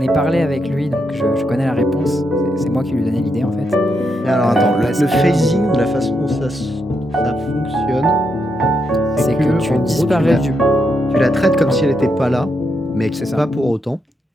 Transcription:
<<
  \new Staff \with { instrumentName = "Upright piano" } { \time 3/4 \key fis \minor \tempo 4 = 105 << { e''4. d''8 cis''4 | b'8 a'8 b'4 r4 | r8 d''4 e''8 fis''4 | fis''8 b'8 cis''4. r8 |
r8 fis''4 gis''8 a''4 | a''8 cis''8 d''4. r8 | r8 cis''4 d''8 cis''8 b'8 | a'2 r4 | } \\ { <a' cis''>4. r8 <e' a'>4 | <d' fis'>4 <d' fis'>4. r8 | r8 <fis' b'>4. <b' d''>4 | <a' cis''>4 <fis' a'>4. r8 |
r8 <a' d''>4. <d'' fis''>4 | fis''4 <fis' a'>4. r8 | r8 <eis' gis'>4. r4 | <cis' e'>2 r4 | } >> }
  \new Staff \with { instrumentName = "Upright piano" } { \clef bass \time 3/4 \key fis \minor fis,8 cis8 a8 cis8 cis'8 cis8 | fis,8 d8 fis,8 d8 fis,8 d8 | gis,8 fis8 b8 fis8 d'8 fis8 | cis,8 a,8 cis8 a,8 cis,8 gis,8 |
d,8 a,8 d8 a,8 fis8 a,8 | d,8 a,8 d8 a,8 fis8 a,8 | cis,8 gis,8 cis8 gis,8 eis8 gis,8 | fis,8 cis8 e8 cis8 a8 cis8 | }
>>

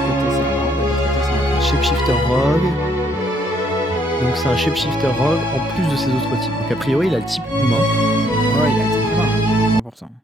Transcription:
<<
  \new Staff \with { instrumentName = "Violin section" } { \time 3/4 \key a \major \tempo 4 = 76 r4 eis''8 fis''8 gis''8 b''8 | r4 d''8 e''8 fis''8 gis''8 | gis''4 a''4. r8 | cis'''4 b''8 a''8 gis''8 a''8 | }
  \new Staff \with { instrumentName = "Violin section" } { \time 3/4 \key a \major << { cis''2 b'4 | a'8 a'8 b'2 | cis''4 cis'8 d'8 e'8 fis'8 | cis''4 b'8 a'8 gis'8 a'8 | } \\ { gis'4 gis'2 | b'4 a'4 gis'4 | e'4 r2 | r2. | } >> }
  \new Staff \with { instrumentName = "Cello section" } { \time 3/4 \key a \major eis'4 gis'4 eis'4 | fis'4 a'4 gis'4 | e'2~ e'8 r8 | cis'4 b8 a8 gis8 a8 | }
  \new Staff \with { instrumentName = "Viola section" } { \time 3/4 \key a \major << { eis'4 eis'2 | d'4 d'4 e'4 | cis'2~ cis'8. r16 | r8 e'4 e'4 e'8 | } \\ { cis'4 gis2 | fis2 e4 | e2~ e8. r16 | r8 a4 a4 a8 | } >> }
  \new Staff \with { instrumentName = "Double bass section" } { \clef bass \time 3/4 \key a \major cis,2. | d,4 fis,4 e,4 | a,,2~ a,,8. r16 | a,,4 a,,4 a,,4 | }
>>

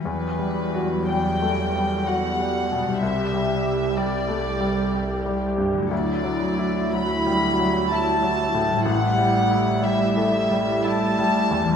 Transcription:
<<
  \new Staff \with { instrumentName = "Violin section" } { \time 3/4 \key e \minor \tempo 4 = 62 b'4 g''4 fis''4 | e''4 d''4. r8 | d''4 b''4 a''4 | fis''4 e''4 a''4 | }
  \new Staff \with { instrumentName = "Grand piano" } { \clef bass \time 3/4 \key e \minor \tuplet 3/2 { e,8 g8 fis'8 g8 a8 g8 fis'8 g8 b,8 } | \tuplet 3/2 { c,8 g8 g'8 g8 a8 g8 g'8 g8 g,8 } | \tuplet 3/2 { d,8 fis8 e'8 fis8 g8 fis8 e'8 fis8 a,8 } | \tuplet 3/2 { a,,8 g8 e'8 g8 a8 g8 e'8 g8 e,8 } | }
  \new Staff \with { instrumentName = "Harp" } { \clef bass \time 3/4 \key e \minor <e fis g b'>2. | <c g g' c''>2. | <d fis e' a'>2. | <a, g e' c''>2. | }
  \new Staff \with { instrumentName = "Viola section" } { \clef bass \time 3/4 \key e \minor << { fis2. | g'2. | e'2.~ | e'2. | } \\ { g2.~ | g2. | fis2. | g2. | } >> }
  \new Staff \with { instrumentName = "Cello section" } { \clef bass \time 3/4 \key e \minor e,2. | c,2. | d,2. | a,2. | }
>>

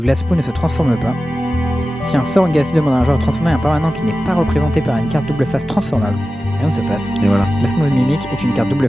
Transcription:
<<
  \new Staff \with { instrumentName = "Violin section" } { \time 3/4 \key e \minor \tempo 4 = 61 << { c'''2.~ | c'''4. r4. | b''2. | } \\ { b''2.~ | b''2~ b''8 r8 | bes''2. | } >> }
  \new Staff \with { instrumentName = "Celesta" } { \time 3/4 \key e \minor r2 <d'' d'''>4~ | <d'' d'''>2 r4 | r2. | }
  \new Staff \with { instrumentName = "Violin section" } { \time 3/4 \key e \minor g'2. | g'2. | g'2. | }
  \new Staff \with { instrumentName = "Cello section" } { \time 3/4 \key e \minor b2. | a2 a4 | bes2 d'4 | }
  \new Staff \with { instrumentName = "Analog synth bass" } { \clef bass \time 3/4 \key e \minor e,8 e,8 e8 e,8 e8 e8 | e,8 e,8 e8 e,8 e8 e8 | g,8 g,8 g8 g,8 g8 g8 | }
  \new Staff \with { instrumentName = "Double bass section" } { \clef bass \time 3/4 \key e \minor e,,2. | e,,2. | g,,2. | }
>>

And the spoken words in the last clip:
Glasspool ne se transforme pas. Si un sort ou une galaxie demande à un joueur de transformer un permanent qui n'est pas représenté par une carte double face transformable, rien ne se passe. Et voilà. Glasspool Mimic est une carte double